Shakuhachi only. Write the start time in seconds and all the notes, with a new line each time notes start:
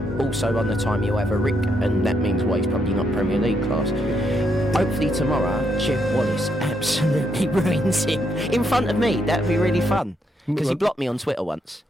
0.07 B4
1.32 B4
3.80 C#5
5.07 C5 C#5
6.96 C5
7.58 C5
9.43 C5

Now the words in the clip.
Also, on the time he'll have a Rick, and that means why he's probably not Premier League class. Hopefully tomorrow, Jed Wallace absolutely ruins him in front of me. That would be really fun because he blocked me on Twitter once.